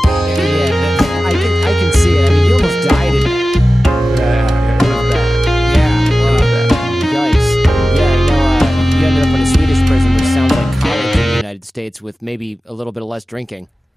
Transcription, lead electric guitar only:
\new Staff \with { instrumentName = "Lead electric guitar" } { \time 12/8 \key f \minor \tempo 4. = 63 r8 aes'8 bes'8 aes'8 aes'8 bes'8 aes'8 aes'8 bes'8 aes'8 f'8 r8 | r4. aes'8 bes'8 f'8 ees'8 aes'8 bes'8 f'8 ees'8 aes'8 | bes'8 f'8 ees'8 c'2. r8 <ees' c''>8 <f' bes'>8 | }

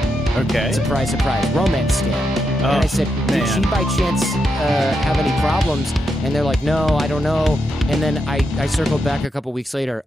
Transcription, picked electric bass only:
\new Staff \with { instrumentName = "Picked electric bass" } { \clef bass \time 4/4 \key c \mixolydian \tempo 4 = 129 d,,8 ees,,16 d,,16 d,,16 d,,8 d,,8 d,,16 g,,8 d,,16 d,,16 d,,16 d,,16 | c,16 c,16 c,8 c,16 c,16 c,16 c,16 r16 c,16 c,16 c,16 c,16 c,8 c,16 | c,8 c,16 c,16 c,16 c,16 c,8 g,8 d,16 c,16 c,16 c,16 g,16 g,16 | d,,16 d,,16 ees,,8 d,,16 d,,16 d,,16 d,,16 r16 d,,16 d,,16 d,,16 d,,16 d,,8 d,,16 |
d,,8 ees,,16 d,,16 d,,16 d,,8 d,,8 d,,16 g,,8 d,,16 d,,16 d,,16 d,,16 | }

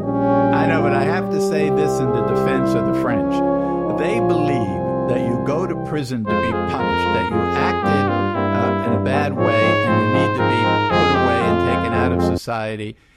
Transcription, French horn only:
\new Staff \with { instrumentName = "French horn" } { \time 3/4 \key f \minor \tempo 4 = 117 des'4. f'8 g'4 | g'4 aes'8 g'8 e'4 | des'4. ees'8 f'4 | c'2~ c'8 r8 |
c'8 c'8 c'8 c'8 c'8 c'8 | bes8 bes8 bes8 bes8 bes8 bes8 | aes8 aes8 aes8 aes8 aes8 aes8 | aes8 aes8 aes8 aes8 aes8 aes8 | }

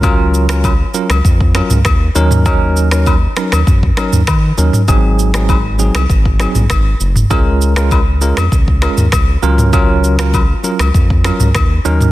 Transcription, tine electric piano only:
\new Staff \with { instrumentName = "Tine electric piano" } { \time 4/4 \key ges \lydian \tempo 4 = 99 <ges des' f' bes'>8. <ges des' f' bes'>16 r8 <ges des' f' bes'>8 r8 <ges des' f' bes'>8 r8 <ges des' ees' bes'>8 | <ges des' ees' bes'>8. <ges des' ees' bes'>16 r8 <ges des' ees' bes'>8 r8 <ges des' ees' bes'>8 r8 <ges des' ees' bes'>8 | <ges c' ees' aes'>8. <ges c' ees' aes'>16 r8 <ges c' ees' aes'>8 r8 <ges c' ees' aes'>8 r4 | <aes des' f' bes'>8. <aes des' f' bes'>16 r8 <aes des' f' bes'>8 r8 <aes des' f' bes'>8 r8 <ges des' f' bes'>8 |
<ges des' f' bes'>8. <ges des' f' bes'>16 r8 <ges des' f' bes'>8 r8 <ges des' f' bes'>8 r8 <ges des' ees' bes'>8 | }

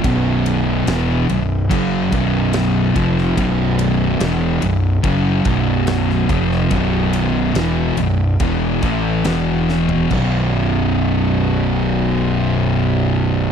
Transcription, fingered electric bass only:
\new Staff \with { instrumentName = "Fingered electric bass" } { \clef bass \time 4/4 \key e \dorian \tempo 4 = 71 b,,,4 e,,8 b,,,8 fis,,8 b,,,4 eis,,8 | b,,,4 e,,8 b,,,8 fis,,8 b,,,4 eis,,8 | b,,,4 e,,8 b,,,8 e,,8 a,,8 e,,4 | b,,,1 | }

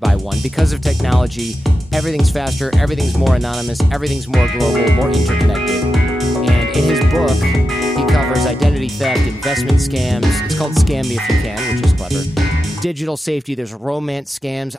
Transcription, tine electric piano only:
\new Staff \with { instrumentName = "Tine electric piano" } { \time 4/4 \key gis \minor \tempo 4 = 112 r1 | r1 | r8 <b fis' gis' dis''>8. <b dis' fis' gis'>16 r8 <b fis' gis' dis''>8. <b dis' fis' gis'>8 <b dis' fis' gis'>8 <b dis' fis' cis''>16~ | <b dis' fis' cis''>16 r16 <b fis' gis' dis''>8. <b dis' fis' gis'>16 r8 <b dis' fis' gis'>8 <b dis' fis' gis'>16 <b dis' fis' gis'>8 <b dis' fis' cis''>8 r16 |
r1 | r1 | }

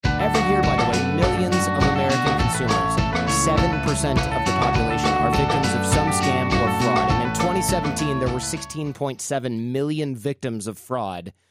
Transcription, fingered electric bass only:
\new Staff \with { instrumentName = "Fingered electric bass" } { \clef bass \time 4/4 \key d \major \tempo 4 = 102 d,8. d,8 a,,16 fis,2 b,16 d,16 | a,,8. a,,8 e,16 cis,2 fis,16 cis,16 | d,8. d,8 a,,16 fis,2 b,16 b,,16 | a,,8. a,,8 e,16 cis,2 fis,16 a,,16 | }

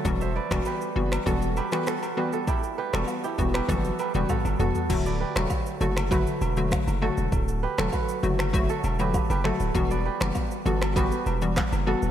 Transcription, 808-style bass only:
\new Staff \with { instrumentName = "808-style bass" } { \clef bass \time 4/4 \key d \mixolydian \tempo 4 = 99 e,,8. e,,16 r8 fis,,8 e,,8. r4 r16 | r8. e,,16 r8 e,,8 fis,,8 r16 e,,16 r16 g,,16 e,,16 r16 | d,,8. e,,16 r8 fis,,4 e,,8. fis,,8 e,,16 | d,,8. e,,16 r8 fis,,4 e,,8. fis,,8 d,,16 |
e,,8. fis,,16 r8 g,,4 e,,8. fis,,8 d,,16 | }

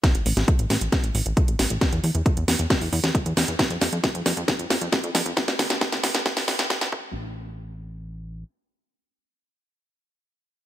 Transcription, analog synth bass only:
\new Staff \with { instrumentName = "Analog synth bass" } { \clef bass \time 4/4 \key f \lydian \tempo 4 = 135 r16 a,,16 a,,16 a,,16 r16 a,,16 a,,16 a,,16 r16 a,,16 a,,16 a,,16 r16 a,,16 a,,16 a,,16 | r16 e,16 e,16 e,16 r16 e,16 e,16 e,16 r16 e,16 e,16 e,16 r16 e,16 e,16 e,16 | r16 f,16 f,16 f,16 r16 f,16 f,16 f,16 r16 f,16 f,16 f,16 r16 f,16 f,16 f,16 | r16 d,16 d,16 d,16 r16 d,16 d,16 d,16 r16 d,16 d,16 d,16 r16 d,16 a,,8~ |
a,,2. r4 | r1 | }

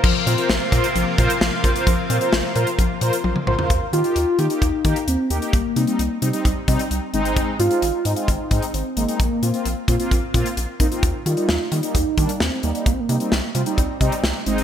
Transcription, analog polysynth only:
\new Staff \with { instrumentName = "Analog polysynth" } { \time 4/4 \key ees \major \tempo 4 = 131 r8 <f' bes' c''>16 <f' bes' c''>16 r8 <f' bes' c''>16 r8. <f' bes' c''>16 r8. <f' bes' c''>16 <f' bes' c''>16 | r8 <f' bes' c''>16 <f' bes' c''>16 r8 <f' bes' c''>16 r8. <f' bes' c''>16 r8. <f' bes' c''>16 <f' bes' c''>16 | r8 <bes ees' g'>16 <bes ees' g'>16 r8 <bes ees' g'>16 <bes ees' g'>16 r8 <bes ees' g'>16 r8. <bes ees' g'>16 <bes ees' g'>16 | r8 <g c' ees'>16 <g c' ees'>16 r8 <g c' ees'>16 <g c' ees'>16 r8 <g c' ees'>16 r8. <aes c' ees'>8~ |
<aes c' ees'>16 r16 <aes c' d'>16 <aes c' ees'>16 r8 <aes c' ees'>16 <aes c' f'>16 r8 <aes c' ees'>16 r8. <aes c' ees'>16 <aes c' ees'>16 | r8 <bes c' f'>16 <bes c' f'>16 r8 <bes c' f'>16 <bes c' f'>16 r8 <bes c' f'>16 r8. <bes c' ees'>16 <bes c' f'>16 | r8 <g bes ees'>16 <g bes ees'>16 r8 <g bes ees'>16 <g bes ees'>16 r8 <g bes d'>16 r8. <g bes ees'>16 <g bes ees'>16 | r8 <g c' ees'>16 <g c' ees'>16 r8 <g c' f'>16 <g c' ees'>16 r8 <g c' ees'>16 r8. <aes c' ees'>8 | }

